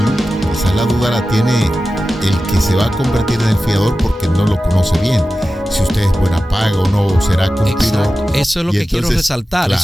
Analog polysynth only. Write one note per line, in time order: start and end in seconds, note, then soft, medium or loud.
0.00 1.58 G#3 medium
0.00 1.58 B3 medium
0.00 1.58 D#4 medium
0.00 1.58 G#4 medium
0.00 1.58 A#4 medium
1.61 3.48 B3 medium
1.61 3.48 D#4 medium
1.61 3.48 G#4 medium
1.61 3.48 A#4 medium
3.52 7.05 B3 medium
3.52 7.05 D#4 medium
3.52 7.05 G#4 medium
3.52 7.05 B4 medium
7.09 8.44 G#3 medium
7.09 8.44 C#4 medium
7.09 8.44 E4 medium
7.09 8.44 G#4 medium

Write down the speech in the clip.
Quizás la duda la tiene el que se va a convertir en el fiador porque no lo conoce bien. Si usted es buena paga o no, será cumplidor. Eso es lo que quiero resaltar.